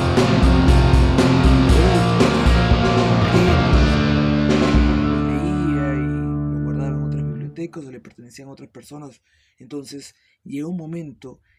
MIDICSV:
0, 0, Header, 1, 4, 480
1, 0, Start_track
1, 0, Key_signature, -1, "minor"
1, 0, Tempo, 509338
1, 1596, Time_signature, 4, 2, 24, 8
1, 9024, End_track
2, 0, Start_track
2, 0, Title_t, "Overdriven electric guitar"
2, 0, Program_c, 0, 29
2, 0, Note_on_c, 0, 41, 92
2, 0, Note_on_c, 0, 48, 90
2, 0, Note_on_c, 0, 53, 101
2, 144, Note_off_c, 0, 41, 0
2, 149, Note_off_c, 0, 48, 0
2, 155, Note_on_c, 0, 41, 75
2, 161, Note_on_c, 0, 48, 83
2, 166, Note_off_c, 0, 53, 0
2, 170, Note_on_c, 0, 53, 84
2, 388, Note_off_c, 0, 41, 0
2, 393, Note_off_c, 0, 48, 0
2, 400, Note_on_c, 0, 41, 80
2, 404, Note_on_c, 0, 48, 83
2, 406, Note_off_c, 0, 53, 0
2, 410, Note_on_c, 0, 53, 83
2, 621, Note_off_c, 0, 41, 0
2, 631, Note_off_c, 0, 48, 0
2, 633, Note_on_c, 0, 41, 75
2, 636, Note_off_c, 0, 53, 0
2, 640, Note_on_c, 0, 53, 90
2, 642, Note_on_c, 0, 48, 85
2, 1104, Note_off_c, 0, 41, 0
2, 1108, Note_off_c, 0, 48, 0
2, 1115, Note_on_c, 0, 41, 77
2, 1119, Note_on_c, 0, 48, 74
2, 1120, Note_off_c, 0, 53, 0
2, 1123, Note_on_c, 0, 53, 87
2, 1347, Note_off_c, 0, 41, 0
2, 1348, Note_off_c, 0, 48, 0
2, 1358, Note_on_c, 0, 41, 78
2, 1359, Note_on_c, 0, 48, 96
2, 1361, Note_off_c, 0, 53, 0
2, 1365, Note_on_c, 0, 53, 96
2, 1583, Note_off_c, 0, 41, 0
2, 1583, Note_off_c, 0, 48, 0
2, 1587, Note_on_c, 0, 46, 89
2, 1588, Note_off_c, 0, 53, 0
2, 1592, Note_on_c, 0, 53, 89
2, 1594, Note_on_c, 0, 58, 109
2, 2054, Note_off_c, 0, 53, 0
2, 2055, Note_off_c, 0, 46, 0
2, 2062, Note_off_c, 0, 58, 0
2, 2065, Note_on_c, 0, 53, 82
2, 2067, Note_on_c, 0, 46, 87
2, 2073, Note_on_c, 0, 58, 86
2, 2297, Note_off_c, 0, 46, 0
2, 2307, Note_off_c, 0, 58, 0
2, 2308, Note_on_c, 0, 46, 72
2, 2309, Note_off_c, 0, 53, 0
2, 2318, Note_on_c, 0, 58, 83
2, 2320, Note_on_c, 0, 53, 76
2, 2538, Note_off_c, 0, 46, 0
2, 2544, Note_off_c, 0, 53, 0
2, 2549, Note_off_c, 0, 58, 0
2, 2549, Note_on_c, 0, 46, 77
2, 2555, Note_on_c, 0, 53, 79
2, 2560, Note_on_c, 0, 58, 85
2, 3016, Note_off_c, 0, 46, 0
2, 3023, Note_off_c, 0, 53, 0
2, 3027, Note_off_c, 0, 58, 0
2, 3027, Note_on_c, 0, 46, 76
2, 3034, Note_on_c, 0, 53, 70
2, 3038, Note_on_c, 0, 58, 77
2, 3250, Note_off_c, 0, 46, 0
2, 3256, Note_off_c, 0, 53, 0
2, 3259, Note_off_c, 0, 58, 0
2, 3261, Note_on_c, 0, 46, 76
2, 3267, Note_on_c, 0, 53, 84
2, 3270, Note_on_c, 0, 58, 75
2, 3480, Note_off_c, 0, 46, 0
2, 3484, Note_on_c, 0, 50, 79
2, 3498, Note_off_c, 0, 53, 0
2, 3500, Note_off_c, 0, 58, 0
2, 3505, Note_on_c, 0, 57, 88
2, 3524, Note_on_c, 0, 62, 104
2, 6868, Note_off_c, 0, 50, 0
2, 6889, Note_off_c, 0, 57, 0
2, 6908, Note_off_c, 0, 62, 0
2, 9024, End_track
3, 0, Start_track
3, 0, Title_t, "Picked electric bass"
3, 0, Program_c, 1, 34
3, 0, Note_on_c, 1, 29, 91
3, 129, Note_off_c, 1, 29, 0
3, 173, Note_on_c, 1, 33, 82
3, 371, Note_off_c, 1, 33, 0
3, 401, Note_on_c, 1, 29, 83
3, 603, Note_off_c, 1, 29, 0
3, 641, Note_on_c, 1, 29, 85
3, 843, Note_off_c, 1, 29, 0
3, 877, Note_on_c, 1, 29, 78
3, 1081, Note_off_c, 1, 29, 0
3, 1120, Note_on_c, 1, 29, 82
3, 1322, Note_off_c, 1, 29, 0
3, 1353, Note_on_c, 1, 36, 82
3, 1558, Note_off_c, 1, 36, 0
3, 1597, Note_on_c, 1, 34, 90
3, 1801, Note_off_c, 1, 34, 0
3, 1845, Note_on_c, 1, 34, 86
3, 2045, Note_off_c, 1, 34, 0
3, 2074, Note_on_c, 1, 38, 80
3, 2279, Note_off_c, 1, 38, 0
3, 2310, Note_on_c, 1, 34, 75
3, 2517, Note_off_c, 1, 34, 0
3, 2555, Note_on_c, 1, 34, 85
3, 2759, Note_off_c, 1, 34, 0
3, 2799, Note_on_c, 1, 34, 71
3, 3002, Note_off_c, 1, 34, 0
3, 3037, Note_on_c, 1, 34, 72
3, 3241, Note_off_c, 1, 34, 0
3, 3268, Note_on_c, 1, 36, 70
3, 3476, Note_off_c, 1, 36, 0
3, 3511, Note_on_c, 1, 38, 82
3, 6857, Note_off_c, 1, 38, 0
3, 9024, End_track
4, 0, Start_track
4, 0, Title_t, "Drums"
4, 159, Note_on_c, 9, 42, 76
4, 161, Note_on_c, 9, 38, 94
4, 253, Note_off_c, 9, 42, 0
4, 256, Note_off_c, 9, 38, 0
4, 401, Note_on_c, 9, 42, 63
4, 403, Note_on_c, 9, 36, 85
4, 495, Note_off_c, 9, 42, 0
4, 497, Note_off_c, 9, 36, 0
4, 641, Note_on_c, 9, 42, 81
4, 643, Note_on_c, 9, 36, 111
4, 736, Note_off_c, 9, 42, 0
4, 737, Note_off_c, 9, 36, 0
4, 879, Note_on_c, 9, 42, 68
4, 880, Note_on_c, 9, 36, 88
4, 973, Note_off_c, 9, 42, 0
4, 974, Note_off_c, 9, 36, 0
4, 1113, Note_on_c, 9, 42, 80
4, 1116, Note_on_c, 9, 38, 100
4, 1207, Note_off_c, 9, 42, 0
4, 1210, Note_off_c, 9, 38, 0
4, 1351, Note_on_c, 9, 42, 57
4, 1358, Note_on_c, 9, 36, 75
4, 1446, Note_off_c, 9, 42, 0
4, 1452, Note_off_c, 9, 36, 0
4, 1592, Note_on_c, 9, 42, 82
4, 1596, Note_on_c, 9, 36, 102
4, 1686, Note_off_c, 9, 42, 0
4, 1690, Note_off_c, 9, 36, 0
4, 1722, Note_on_c, 9, 38, 28
4, 1816, Note_off_c, 9, 38, 0
4, 1833, Note_on_c, 9, 42, 61
4, 1927, Note_off_c, 9, 42, 0
4, 2073, Note_on_c, 9, 42, 80
4, 2076, Note_on_c, 9, 38, 101
4, 2167, Note_off_c, 9, 42, 0
4, 2170, Note_off_c, 9, 38, 0
4, 2316, Note_on_c, 9, 36, 77
4, 2317, Note_on_c, 9, 42, 63
4, 2410, Note_off_c, 9, 36, 0
4, 2411, Note_off_c, 9, 42, 0
4, 2555, Note_on_c, 9, 36, 102
4, 2649, Note_off_c, 9, 36, 0
4, 2672, Note_on_c, 9, 38, 50
4, 2766, Note_off_c, 9, 38, 0
4, 2794, Note_on_c, 9, 38, 61
4, 2888, Note_off_c, 9, 38, 0
4, 2916, Note_on_c, 9, 47, 59
4, 3010, Note_off_c, 9, 47, 0
4, 3029, Note_on_c, 9, 45, 73
4, 3124, Note_off_c, 9, 45, 0
4, 3150, Note_on_c, 9, 38, 64
4, 3244, Note_off_c, 9, 38, 0
4, 3273, Note_on_c, 9, 43, 86
4, 3367, Note_off_c, 9, 43, 0
4, 3394, Note_on_c, 9, 43, 68
4, 3488, Note_off_c, 9, 43, 0
4, 3513, Note_on_c, 9, 36, 97
4, 3515, Note_on_c, 9, 49, 79
4, 3607, Note_off_c, 9, 36, 0
4, 3610, Note_off_c, 9, 49, 0
4, 4231, Note_on_c, 9, 38, 52
4, 4326, Note_off_c, 9, 38, 0
4, 4350, Note_on_c, 9, 38, 65
4, 4444, Note_off_c, 9, 38, 0
4, 4469, Note_on_c, 9, 36, 78
4, 4563, Note_off_c, 9, 36, 0
4, 9024, End_track
0, 0, End_of_file